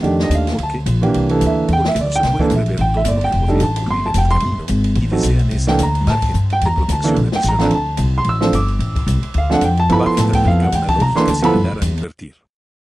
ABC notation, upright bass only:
X:1
M:4/4
L:1/8
Q:"Swing" 1/4=219
K:Cmix
V:1 name="Upright bass" clef=bass
F,,2 _E,,2 D,,2 B,,,2 | C,,2 D,,2 E,,2 D,,2 | C,, z B,,,2 A,,,2 G,,,2 | F,,,2 A,,,2 G,,,2 F,,,2 |
^F,,, z _A,,,2 =A,,,2 =B,,,2 | C,,2 D,,2 A,,2 G,,2 | E,,2 D,,2 B,,, z A,,,2 | D,,2 C,,2 A,,,2 G,,,2 |
A,,,2 C,, z D,,2 F,,2 | G,, z A,,2 F,,2 E,,2 | C,, z D,,2 (3G,, F,, D,, E,,2 |]